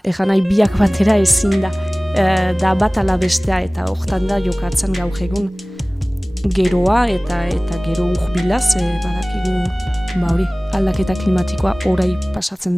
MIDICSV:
0, 0, Header, 1, 5, 480
1, 0, Start_track
1, 0, Tempo, 857143
1, 367, Time_signature, 4, 2, 24, 8
1, 6928, End_track
2, 0, Start_track
2, 0, Title_t, "Alto saxophone"
2, 0, Program_c, 0, 65
2, 131, Note_on_c, 0, 72, 79
2, 240, Note_off_c, 0, 72, 0
2, 250, Note_on_c, 0, 73, 92
2, 787, Note_off_c, 0, 73, 0
2, 809, Note_on_c, 0, 77, 73
2, 849, Note_on_c, 0, 75, 109
2, 857, Note_off_c, 0, 77, 0
2, 1331, Note_on_c, 0, 72, 87
2, 1339, Note_off_c, 0, 75, 0
2, 2049, Note_off_c, 0, 72, 0
2, 2288, Note_on_c, 0, 70, 110
2, 2745, Note_off_c, 0, 70, 0
2, 3969, Note_on_c, 0, 72, 84
2, 4058, Note_on_c, 0, 75, 62
2, 4066, Note_off_c, 0, 72, 0
2, 4089, Note_on_c, 0, 73, 84
2, 4097, Note_off_c, 0, 75, 0
2, 4208, Note_on_c, 0, 75, 97
2, 4216, Note_off_c, 0, 73, 0
2, 4689, Note_on_c, 0, 78, 103
2, 4698, Note_off_c, 0, 75, 0
2, 4930, Note_on_c, 0, 80, 99
2, 4938, Note_off_c, 0, 78, 0
2, 5169, Note_on_c, 0, 78, 106
2, 5178, Note_off_c, 0, 80, 0
2, 5649, Note_on_c, 0, 77, 92
2, 5657, Note_off_c, 0, 78, 0
2, 5890, Note_on_c, 0, 75, 96
2, 5899, Note_off_c, 0, 77, 0
2, 6928, Note_off_c, 0, 75, 0
2, 6928, End_track
3, 0, Start_track
3, 0, Title_t, "FM electric piano"
3, 0, Program_c, 1, 5
3, 357, Note_on_c, 1, 51, 75
3, 363, Note_on_c, 1, 61, 65
3, 368, Note_on_c, 1, 65, 67
3, 374, Note_on_c, 1, 66, 68
3, 379, Note_on_c, 1, 75, 83
3, 474, Control_c, 1, 64, 127
3, 2260, Note_off_c, 1, 51, 0
3, 2262, Note_off_c, 1, 61, 0
3, 2265, Note_off_c, 1, 65, 0
3, 2268, Note_off_c, 1, 66, 0
3, 2271, Note_off_c, 1, 75, 0
3, 2277, Note_on_c, 1, 54, 63
3, 2283, Note_on_c, 1, 61, 54
3, 2288, Note_on_c, 1, 63, 55
3, 2293, Control_c, 1, 64, 0
3, 2294, Note_on_c, 1, 68, 59
3, 2299, Note_on_c, 1, 70, 72
3, 2408, Control_c, 1, 64, 127
3, 3700, Note_off_c, 1, 54, 0
3, 3702, Note_off_c, 1, 61, 0
3, 3705, Note_off_c, 1, 63, 0
3, 3708, Note_off_c, 1, 68, 0
3, 3710, Note_off_c, 1, 70, 0
3, 3723, Note_on_c, 1, 54, 57
3, 3725, Note_on_c, 1, 61, 53
3, 3728, Note_on_c, 1, 63, 52
3, 3731, Note_on_c, 1, 68, 55
3, 3734, Note_on_c, 1, 70, 63
3, 4195, Note_off_c, 1, 63, 0
3, 4196, Note_on_c, 1, 56, 67
3, 4198, Note_off_c, 1, 68, 0
3, 4201, Note_on_c, 1, 63, 58
3, 4205, Note_off_c, 1, 54, 0
3, 4205, Note_on_c, 1, 68, 59
3, 4206, Note_off_c, 1, 61, 0
3, 4207, Note_off_c, 1, 70, 0
3, 4209, Note_on_c, 1, 66, 58
3, 4213, Control_c, 1, 64, 0
3, 4214, Note_on_c, 1, 70, 55
3, 4218, Note_on_c, 1, 72, 70
3, 4327, Control_c, 1, 64, 127
3, 6099, Note_off_c, 1, 56, 0
3, 6102, Note_off_c, 1, 63, 0
3, 6103, Note_off_c, 1, 68, 0
3, 6106, Note_off_c, 1, 66, 0
3, 6108, Note_off_c, 1, 70, 0
3, 6110, Note_off_c, 1, 72, 0
3, 6116, Note_on_c, 1, 49, 65
3, 6122, Note_on_c, 1, 56, 58
3, 6127, Note_on_c, 1, 63, 55
3, 6133, Note_on_c, 1, 65, 55
3, 6135, Control_c, 1, 64, 0
3, 6138, Note_on_c, 1, 72, 72
3, 6225, Control_c, 1, 64, 127
3, 6928, Note_off_c, 1, 49, 0
3, 6928, Note_off_c, 1, 56, 0
3, 6928, Note_off_c, 1, 63, 0
3, 6928, Note_off_c, 1, 65, 0
3, 6928, Note_off_c, 1, 72, 0
3, 6928, End_track
4, 0, Start_track
4, 0, Title_t, "808-style bass"
4, 0, Program_c, 2, 38
4, 367, Note_on_c, 2, 39, 109
4, 712, Note_off_c, 2, 39, 0
4, 728, Note_on_c, 2, 39, 93
4, 1545, Note_off_c, 2, 39, 0
4, 1567, Note_on_c, 2, 39, 103
4, 1913, Note_off_c, 2, 39, 0
4, 1927, Note_on_c, 2, 39, 98
4, 2272, Note_off_c, 2, 39, 0
4, 2288, Note_on_c, 2, 30, 107
4, 2633, Note_off_c, 2, 30, 0
4, 2647, Note_on_c, 2, 30, 97
4, 2888, Note_on_c, 2, 34, 96
4, 2896, Note_off_c, 2, 30, 0
4, 3001, Note_off_c, 2, 34, 0
4, 3247, Note_on_c, 2, 42, 102
4, 3488, Note_on_c, 2, 34, 92
4, 3497, Note_off_c, 2, 42, 0
4, 3601, Note_off_c, 2, 34, 0
4, 3607, Note_on_c, 2, 29, 97
4, 3837, Note_off_c, 2, 29, 0
4, 3847, Note_on_c, 2, 30, 99
4, 4192, Note_off_c, 2, 30, 0
4, 4207, Note_on_c, 2, 32, 110
4, 4552, Note_off_c, 2, 32, 0
4, 4567, Note_on_c, 2, 32, 93
4, 5385, Note_off_c, 2, 32, 0
4, 5407, Note_on_c, 2, 39, 98
4, 5522, Note_off_c, 2, 39, 0
4, 5528, Note_on_c, 2, 32, 98
4, 5758, Note_off_c, 2, 32, 0
4, 5767, Note_on_c, 2, 32, 98
4, 6113, Note_off_c, 2, 32, 0
4, 6128, Note_on_c, 2, 37, 116
4, 6473, Note_off_c, 2, 37, 0
4, 6488, Note_on_c, 2, 37, 94
4, 6928, Note_off_c, 2, 37, 0
4, 6928, End_track
5, 0, Start_track
5, 0, Title_t, "Drums"
5, 365, Note_on_c, 9, 42, 65
5, 367, Note_on_c, 9, 36, 102
5, 421, Note_off_c, 9, 42, 0
5, 423, Note_off_c, 9, 36, 0
5, 485, Note_on_c, 9, 42, 47
5, 541, Note_off_c, 9, 42, 0
5, 612, Note_on_c, 9, 42, 64
5, 668, Note_off_c, 9, 42, 0
5, 724, Note_on_c, 9, 42, 47
5, 727, Note_on_c, 9, 36, 86
5, 780, Note_off_c, 9, 42, 0
5, 783, Note_off_c, 9, 36, 0
5, 851, Note_on_c, 9, 42, 74
5, 854, Note_on_c, 9, 39, 119
5, 907, Note_off_c, 9, 42, 0
5, 910, Note_off_c, 9, 39, 0
5, 968, Note_on_c, 9, 42, 41
5, 1024, Note_off_c, 9, 42, 0
5, 1081, Note_on_c, 9, 42, 61
5, 1137, Note_off_c, 9, 42, 0
5, 1212, Note_on_c, 9, 42, 44
5, 1268, Note_off_c, 9, 42, 0
5, 1326, Note_on_c, 9, 42, 63
5, 1382, Note_off_c, 9, 42, 0
5, 1453, Note_on_c, 9, 42, 54
5, 1509, Note_off_c, 9, 42, 0
5, 1567, Note_on_c, 9, 36, 85
5, 1567, Note_on_c, 9, 42, 44
5, 1623, Note_off_c, 9, 36, 0
5, 1623, Note_off_c, 9, 42, 0
5, 1646, Note_on_c, 9, 42, 57
5, 1687, Note_on_c, 9, 36, 86
5, 1702, Note_off_c, 9, 42, 0
5, 1726, Note_on_c, 9, 42, 75
5, 1743, Note_off_c, 9, 36, 0
5, 1782, Note_off_c, 9, 42, 0
5, 1802, Note_on_c, 9, 42, 69
5, 1810, Note_on_c, 9, 39, 107
5, 1858, Note_off_c, 9, 42, 0
5, 1866, Note_off_c, 9, 39, 0
5, 1922, Note_on_c, 9, 42, 45
5, 1927, Note_on_c, 9, 36, 78
5, 1978, Note_off_c, 9, 42, 0
5, 1983, Note_off_c, 9, 36, 0
5, 2168, Note_on_c, 9, 42, 64
5, 2224, Note_off_c, 9, 42, 0
5, 2286, Note_on_c, 9, 42, 66
5, 2287, Note_on_c, 9, 36, 101
5, 2342, Note_off_c, 9, 42, 0
5, 2343, Note_off_c, 9, 36, 0
5, 2404, Note_on_c, 9, 42, 47
5, 2460, Note_off_c, 9, 42, 0
5, 2532, Note_on_c, 9, 42, 66
5, 2588, Note_off_c, 9, 42, 0
5, 2643, Note_on_c, 9, 42, 49
5, 2647, Note_on_c, 9, 36, 83
5, 2699, Note_off_c, 9, 42, 0
5, 2703, Note_off_c, 9, 36, 0
5, 2770, Note_on_c, 9, 42, 79
5, 2773, Note_on_c, 9, 39, 115
5, 2826, Note_off_c, 9, 42, 0
5, 2829, Note_off_c, 9, 39, 0
5, 2888, Note_on_c, 9, 42, 41
5, 2944, Note_off_c, 9, 42, 0
5, 3000, Note_on_c, 9, 42, 60
5, 3056, Note_off_c, 9, 42, 0
5, 3131, Note_on_c, 9, 42, 46
5, 3187, Note_off_c, 9, 42, 0
5, 3245, Note_on_c, 9, 42, 67
5, 3246, Note_on_c, 9, 36, 91
5, 3301, Note_off_c, 9, 42, 0
5, 3302, Note_off_c, 9, 36, 0
5, 3366, Note_on_c, 9, 36, 90
5, 3371, Note_on_c, 9, 42, 57
5, 3422, Note_off_c, 9, 36, 0
5, 3427, Note_off_c, 9, 42, 0
5, 3487, Note_on_c, 9, 42, 42
5, 3543, Note_off_c, 9, 42, 0
5, 3566, Note_on_c, 9, 42, 57
5, 3607, Note_on_c, 9, 36, 84
5, 3622, Note_off_c, 9, 42, 0
5, 3647, Note_on_c, 9, 42, 69
5, 3663, Note_off_c, 9, 36, 0
5, 3703, Note_off_c, 9, 42, 0
5, 3723, Note_on_c, 9, 42, 68
5, 3731, Note_on_c, 9, 39, 116
5, 3779, Note_off_c, 9, 42, 0
5, 3787, Note_off_c, 9, 39, 0
5, 3841, Note_on_c, 9, 42, 43
5, 3846, Note_on_c, 9, 36, 83
5, 3897, Note_off_c, 9, 42, 0
5, 3902, Note_off_c, 9, 36, 0
5, 4087, Note_on_c, 9, 42, 62
5, 4143, Note_off_c, 9, 42, 0
5, 4206, Note_on_c, 9, 36, 104
5, 4206, Note_on_c, 9, 42, 64
5, 4262, Note_off_c, 9, 36, 0
5, 4262, Note_off_c, 9, 42, 0
5, 4325, Note_on_c, 9, 42, 50
5, 4381, Note_off_c, 9, 42, 0
5, 4452, Note_on_c, 9, 42, 65
5, 4508, Note_off_c, 9, 42, 0
5, 4564, Note_on_c, 9, 42, 49
5, 4566, Note_on_c, 9, 36, 86
5, 4620, Note_off_c, 9, 42, 0
5, 4622, Note_off_c, 9, 36, 0
5, 4691, Note_on_c, 9, 42, 75
5, 4694, Note_on_c, 9, 39, 121
5, 4747, Note_off_c, 9, 42, 0
5, 4750, Note_off_c, 9, 39, 0
5, 4808, Note_on_c, 9, 42, 43
5, 4864, Note_off_c, 9, 42, 0
5, 4921, Note_on_c, 9, 42, 61
5, 4977, Note_off_c, 9, 42, 0
5, 5051, Note_on_c, 9, 42, 47
5, 5107, Note_off_c, 9, 42, 0
5, 5166, Note_on_c, 9, 42, 63
5, 5222, Note_off_c, 9, 42, 0
5, 5293, Note_on_c, 9, 42, 53
5, 5349, Note_off_c, 9, 42, 0
5, 5406, Note_on_c, 9, 42, 41
5, 5407, Note_on_c, 9, 36, 87
5, 5462, Note_off_c, 9, 42, 0
5, 5463, Note_off_c, 9, 36, 0
5, 5487, Note_on_c, 9, 42, 57
5, 5527, Note_on_c, 9, 36, 91
5, 5543, Note_off_c, 9, 42, 0
5, 5568, Note_on_c, 9, 42, 74
5, 5583, Note_off_c, 9, 36, 0
5, 5624, Note_off_c, 9, 42, 0
5, 5643, Note_on_c, 9, 42, 66
5, 5652, Note_on_c, 9, 39, 110
5, 5699, Note_off_c, 9, 42, 0
5, 5708, Note_off_c, 9, 39, 0
5, 5762, Note_on_c, 9, 42, 42
5, 5767, Note_on_c, 9, 36, 82
5, 5818, Note_off_c, 9, 42, 0
5, 5823, Note_off_c, 9, 36, 0
5, 6008, Note_on_c, 9, 42, 57
5, 6064, Note_off_c, 9, 42, 0
5, 6127, Note_on_c, 9, 36, 108
5, 6127, Note_on_c, 9, 42, 69
5, 6183, Note_off_c, 9, 36, 0
5, 6183, Note_off_c, 9, 42, 0
5, 6246, Note_on_c, 9, 42, 49
5, 6302, Note_off_c, 9, 42, 0
5, 6374, Note_on_c, 9, 42, 63
5, 6430, Note_off_c, 9, 42, 0
5, 6486, Note_on_c, 9, 42, 49
5, 6487, Note_on_c, 9, 36, 86
5, 6542, Note_off_c, 9, 42, 0
5, 6543, Note_off_c, 9, 36, 0
5, 6613, Note_on_c, 9, 42, 78
5, 6616, Note_on_c, 9, 39, 117
5, 6669, Note_off_c, 9, 42, 0
5, 6672, Note_off_c, 9, 39, 0
5, 6730, Note_on_c, 9, 42, 44
5, 6786, Note_off_c, 9, 42, 0
5, 6843, Note_on_c, 9, 42, 60
5, 6899, Note_off_c, 9, 42, 0
5, 6928, End_track
0, 0, End_of_file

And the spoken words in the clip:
egan nahi biak batera ezin da. Eh, da bat bestea eta hortan da jokatzen gaur egun geroa eta eta gero urbilaz e, badakigu ba hori aldaketa klimatikoa orai pasatzen